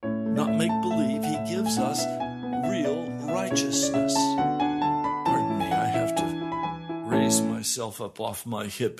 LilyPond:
<<
  \new Staff \with { instrumentName = "Grand piano" } { \time 4/4 \key a \major \tempo 4 = 136 << { cis''8. d''16 e''8 a''8 e''8. fis''16 e''8. gis''16 | fis''8 e''8 gis''8. fis''16 e''8 d''4 e''8 | cis''8. d''16 e''8 a''8 fis''8 gis''8 a''8 b''8 | a''8. gis''16 fis''8 e''8 gis''8. b''16 gis''4 |
<a, e cis' e' a' cis'' a''>8 r2. r8 | } \\ { <cis' e'>1 | <d' e'>1 | <cis' e'>2 <b fis'>2 | <cis' e'>2 <d' e'>2 |
r1 | } >> }
  \new Staff \with { instrumentName = "Grand piano" } { \clef bass \time 4/4 \key a \major a,8 a8 a,8 a8 a,8 a8 a,8 a8 | b,8 b8 b,8 b8 b,8 b8 b,8 b8 | cis8 cis'8 cis8 cis'8 d8 d'8 d8 d'8 | e8 e'8 e8 e'8 e8 e'8 e8 e'8 |
r1 | }
>>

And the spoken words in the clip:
not make believe. He gives us real righteousness. Pardon me, I have to raise myself up off my hip